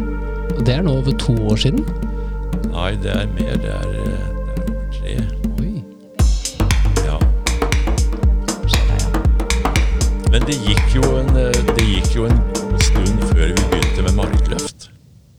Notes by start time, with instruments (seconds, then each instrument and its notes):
Already playing: analog synth bass G1, ambient pad G3 D4 A4 A#4
0.50 low conga
0.60 high conga
1.11 high conga
1.37 high conga
1.51 high conga
1.78 high conga
1.88 low conga
2.02 high conga
2.13 ambient pad C5
2.53 low conga
2.64 high conga
3.14 high conga
3.40 high conga
3.55 high conga, low conga
4.06 high conga
4.57 low conga
4.67 high conga
5.18 high conga
5.44 high conga
5.58 high conga
6.19 ambient pad G3 D4 A4 A#4, kick, crash, low bongo
6.45 open hi-hat
6.60 analog synth bass G1, mid tom, low bongo
6.71 finger snap, kick
6.85 mid tom, low bongo
6.96 open hi-hat, high bongo
7.21 kick, low bongo
7.46 analog synth bass A#1, finger snap, open hi-hat, low bongo
7.62 analog synth bass G1, high bongo
7.72 finger snap, kick
7.87 analog synth bass A#1, low bongo
7.98 kick, open hi-hat
8.13 low bongo
8.23 kick
8.48 open hi-hat, low bongo
8.63 analog synth bass G1, mid tom
8.73 finger snap, kick, low bongo
8.89 mid tom
8.99 open hi-hat
9.14 low bongo
9.25 kick
9.40 low bongo
9.50 analog synth bass A#1, finger snap, open hi-hat
9.65 analog synth bass G1, high bongo
9.76 finger snap, kick, low bongo
9.91 analog synth bass A#1
10.01 kick, open hi-hat, low bongo
10.27 kick
10.41 low bongo
10.52 open hi-hat
10.67 analog synth bass G1, mid tom, low bongo
10.77 finger snap, kick
10.92 mid tom
11.03 open hi-hat, high bongo, low bongo
11.28 kick, low bongo
11.54 analog synth bass A#1, finger snap, open hi-hat
11.68 analog synth bass G1, high bongo, low bongo
11.79 finger snap, kick
11.94 analog synth bass A#1, low bongo
12.04 kick, open hi-hat
12.30 kick, low bongo
12.55 open hi-hat, low bongo
12.70 analog synth bass G1, mid tom
12.81 finger snap, kick
12.95 mid tom, low bongo
13.06 open hi-hat
13.22 low bongo
13.32 kick
13.57 analog synth bass A#1, finger snap, open hi-hat, low bongo
13.72 analog synth bass G1, high bongo
13.82 finger snap, kick, low bongo
13.97 analog synth bass A#1
14.08 kick, open hi-hat
14.23 low bongo
14.33 ambient pad D5, kick, low bongo
14.59 open hi-hat